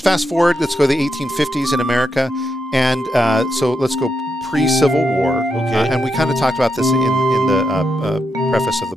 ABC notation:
X:1
M:7/8
L:1/8
Q:1/4=94
K:Cm
V:1 name="Flute"
z b2 c'2 d' d' | c'4- c' b2 | g f2 g2 b2 | c'4 z b2 |]
V:2 name="Marimba"
D2 G B, G C2 | C2 G C G C2 | C G C2 G B,2 | C G C2 G B,2 |]
V:3 name="Bass clarinet" clef=bass
z6 z | z6 z | C,3 B,,2 C, z | C,3 E,2 C, z |]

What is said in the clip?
fast forward. Let's go to the 1850s in America, and uh, so let's go pre-Civil War. Okay. Uh, and we kind of talked about this in in the uh, uh, preface of the